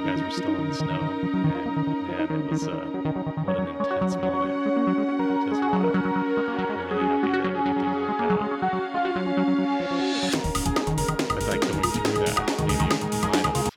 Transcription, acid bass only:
\new Staff \with { instrumentName = "Acid bass" } { \clef bass \time 4/4 \key ees \minor \tempo 4 = 140 ees16 ees16 r16 f16 ees'16 ees16 des16 ees16 ees16 ees16 r16 f16 ges16 ees16 f'16 bes16 | ees16 ees16 r16 f16 ees'16 ees16 des16 ees16 ees16 ees16 r16 ges16 ees16 ges16 ees16 ees16 | ges16 ges16 r16 aes16 ges'16 ges16 f16 ges16 ges16 ges16 r16 aes16 bes16 ges16 aes16 des'16 | ges16 ges16 r16 aes16 ges'16 ges16 f16 ges16 ges16 ges16 r16 aes16 bes16 ges16 aes16 des'16 |
ges16 ges16 r16 aes16 ges'16 ges16 f16 ges16 ges16 ges16 r16 aes16 bes16 ges16 aes16 des'16 | ges16 ges16 r16 aes16 ges'16 ges16 f16 ges16 ges16 ges16 r16 f16 f16 ges'16 aes16 ges16 | ees16 ees16 r16 f16 ees'16 ees16 des16 ees16 ees16 ees16 r16 f16 ges16 ees16 f'16 bes16 | ees16 ees16 r16 f16 ees'16 ees16 des16 ees16 ees16 ees16 r16 f16 ges16 ees16 f'16 bes16 | }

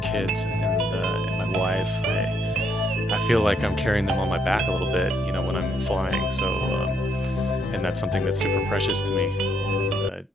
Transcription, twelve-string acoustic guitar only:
\new Staff \with { instrumentName = "Twelve-string acoustic guitar" } { \time 4/4 \key a \minor \tempo 4 = 119 <a, e a c' e' a'>16 <a c' e' a'>16 <a c' e' a'>16 <a c' e' a'>16 <a, e a c' e' a'>8 <a c' e' a'>16 <a c' e' a'>8. <a c' e' a'>16 <a c' e' a'>16 <a, e a c' e' a'>8 <a c' e' a'>8 | <a, e a c' e' a'>16 <a c' e' a'>16 <a c' e' a'>16 <a c' e' a'>16 <a, e a c' e' a'>8 <a c' e' a'>16 <a c' e' a'>8. <a c' e' a'>16 <a c' e' a'>16 <a, e a c' e' a'>16 <a c' e' a'>16 <a c' e' a'>8 | <c e g c' e' c''>16 <g c' e' c''>16 <g c' e' c''>16 <g c' e' c''>16 <c e g c' e' c''>8 <g c' e' c''>16 <g c' e' c''>8. <g c' e' c''>16 <g c' e' c''>16 <c e g c' e' c''>16 <g c' e' c''>16 <g c' e' c''>8 | <c e g c' e' c''>16 <g c' e' c''>16 <g c' e' c''>16 <g c' e' c''>16 <c e g c' e' c''>8 <g c' e' c''>16 <g c' e' c''>8. <g c' e' c''>16 <g c' e' c''>16 <c e g c' e' c''>16 <g c' e' c''>16 <g c' e' c''>8 |
<g d' g' b'>16 <d' g' b'>16 <g d' g' b'>16 <d' g' b'>16 <g d' g' b'>8 <g d' g' b'>16 <d' g' b'>8. <g d' g' b'>16 <d' g' b'>16 <g d' g' b'>16 <d' g' b'>16 <g d' g' b'>8 | }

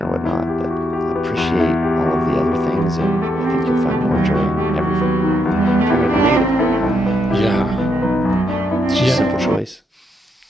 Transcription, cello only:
\new Staff \with { instrumentName = "Cello" } { \time 6/8 \key e \minor \tempo 4. = 88 r2. | r2. | e8 g8 a16 b16 c'8 b8 a16 g16 | fis8 g8 a16 g16 fis4. |
g8. a16 b8 d'8 c'8 b16 a16 | g4. r16 fis16 e16 dis16 fis16 e16 | \key d \mixolydian fis8 a8 b16 c'16 d'8 c'8 b16 a16 | }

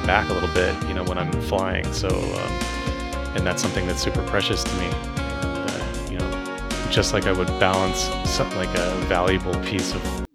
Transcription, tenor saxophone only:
\new Staff \with { instrumentName = "Tenor saxophone" } { \time 4/4 \key bes \dorian \tempo 4 = 117 g'2. r4 | r8 f'4. des'4 c'4 | bes4 bes4 des'4. r8 | des'4 ees'4 des'8 ges'4. |
f'8 ees'4. des'4 r4 | }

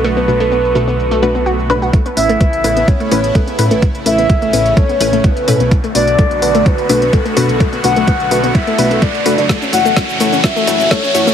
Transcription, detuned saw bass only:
\new Staff \with { instrumentName = "Detuned saw bass" } { \clef bass \time 4/4 \key b \minor \tempo 4 = 127 b,,1 | r8 a,,8 r16 a,,16 a,,8 r8 a,,8 r8 a,16 a,,16~ | a,,16 r16 a,,8 r16 a,,16 a,,8 r8 a,,8 r8 a,16 b,,16~ | b,,16 r16 b,,8 r16 b,,16 b,,8 r8 b,,8 r8 fis,,16 b,,16~ |
b,,16 r16 b,,8 r16 b,,16 b,,8 r8 b,,8 r8 fis,,16 fis,,16~ | fis,,16 r16 fis,,8 r16 fis,,16 fis,,8 r8 fis,,8 r8 fis,16 fis,,16 | }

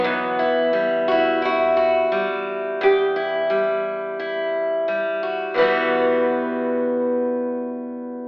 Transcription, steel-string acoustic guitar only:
\new Staff \with { instrumentName = "Steel-string acoustic guitar" } { \clef bass \time 4/4 \key e \minor \tempo 4 = 87 e,8 e'8 g8 fis'8 e'8 fis'8 g4 | e,8 e'8 g4 e'4 g8 fis'8 | <e, b, e g b fis'>1 | }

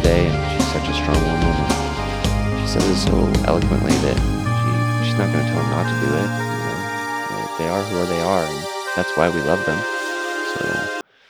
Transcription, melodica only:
\new Staff \with { instrumentName = "Melodica" } { \time 4/4 \key f \dorian \tempo 4 = 109 r8 f''4 aes''8 g''4 f''8 ees''8~ | ees''4. r2 r8 | d''8 d''4. bes'8 c''4 bes'8~ | bes'4. r2 r8 |
c''1 | }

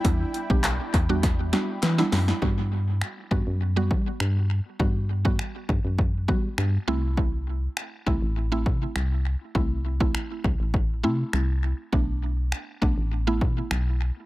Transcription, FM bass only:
\new Staff \with { instrumentName = "FM bass" } { \clef bass \time 4/4 \key g \major \tempo 4 = 101 e,8 r16 b,,8. e,4. e8 fis,8 | g,4. g,16 fis,8. g8 g,4 | g,4. g,16 fis,8. g8 g,8 c,8~ | c,4. c,16 a,,8. c8 c,4 |
c,4. c,16 a,,8. c8 c,4 | b,,4. b,,16 a,,8. b,8 b,,4 | }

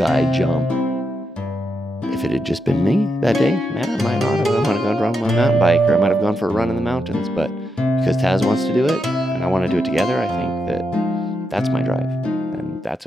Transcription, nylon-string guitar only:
\new Staff \with { instrumentName = "Nylon-string guitar" } { \time 4/4 \key c \phrygian \tempo 4 = 94 c4 <g c' e'>4 g,4 <g c' e'>4 | des4 <des' ees' f'>4 aes,4 <des' ees' f'>4 | bes,4 <g bes d'>4 f,4 <g bes d'>4 | c4 <g c' f'>4 c4 <g c' e''>4 |
f,4 <f aes ees'>4 c4 <f aes ees'>4 | }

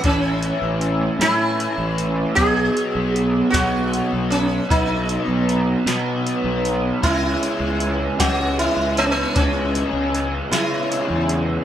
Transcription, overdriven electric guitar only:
\new Staff \with { instrumentName = "Overdriven electric guitar" } { \clef bass \time 6/8 \key b \mixolydian \tempo 4. = 52 <a, e a cis' e'>4. <a, e a cis' e'>4. | <b, fis b dis'>4. <b, fis b dis'>4. | <b, fis b dis'>4. <b, fis b dis'>4. | <cis e gis cis'>4. <cis e gis cis'>4. |
<cis e gis cis'>4. <cis e gis cis'>4. | }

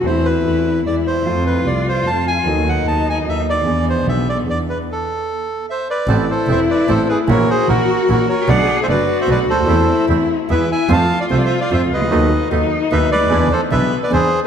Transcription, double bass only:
\new Staff \with { instrumentName = "Double bass" } { \clef bass \time 3/4 \key a \minor \tempo 4 = 150 e,4 e,4 e,4 | f,4 c,4 f,4 | dis,4 dis,4 dis,4 | e,4 b,,4 e,4 |
r2. | a,,8 r8 e,,8 r8 a,,8 r8 | ais,,8 r8 ais,,8 r8 ais,,8 r8 | b,,8 r8 fis,,8 r8 b,,8 d,8 |
e,8 r8 e,8 r8 e,8 r8 | f,8 r8 c,8 r8 f,8 cis,8 | dis,8 r8 dis,8 r8 dis,8 d,8 | e,8 r8 b,,8 r8 e,8 r8 | }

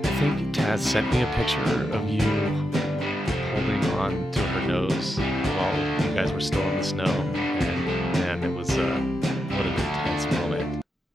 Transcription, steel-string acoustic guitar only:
\new Staff \with { instrumentName = "Steel-string acoustic guitar" } { \time 4/4 \key d \dorian \tempo 4 = 111 <c g c' e' g'>8 <c' e' g'>8 <c g c' e' g'>8 <c' e' g'>8 <f d' f' a'>8 <d' f' a'>8 <d f d' f' a'>8 <d' f' a'>8 | <g, d g b d' b'>8 <g b d' b'>8 <g, d g b d' b'>8 <g b d' b'>8 <f c' f' a'>8 <c' f' a'>8 <f c' f' a'>8 <c' f' a'>8 | <c g c' e' g'>8 <c' e' g'>8 <c g c' e' g'>8 <c' e' g'>8 <f d' f' a'>8 <d' f' a'>8 <d f d' f' a'>8 <d' f' a'>8 | <g, d g b d' b'>8 <g b d' b'>8 <g, d g b d' b'>8 <g b d' b'>8 <f c' f' a'>8 <c' f' a'>8 <f c' f' a'>8 <c' f' a'>8 |
<c g c' e' g'>8 <c' e' g'>8 <c g c' e' g'>8 <c' e' g'>8 <f d' f' a'>8 <d' f' a'>8 <d f d' f' a'>8 <d' f' a'>8 | }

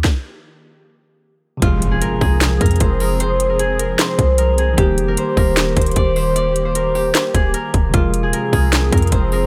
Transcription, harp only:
\new Staff \with { instrumentName = "Harp" } { \time 4/4 \key f \dorian \tempo 4 = 152 r1 | f'8. aes'16 bes'8 aes'4 bes'8 c''8 bes'8 | c''8. bes'16 aes'8 bes'8 c''4 bes'8 aes'8 | g'8. bes'16 c''8 bes'4 c''8 d''8 c''8 |
d''8. c''16 bes'8 g'4 aes'8 bes'4 | f'8. aes'16 bes'8 aes'4 bes'8 c''8 bes'8 | }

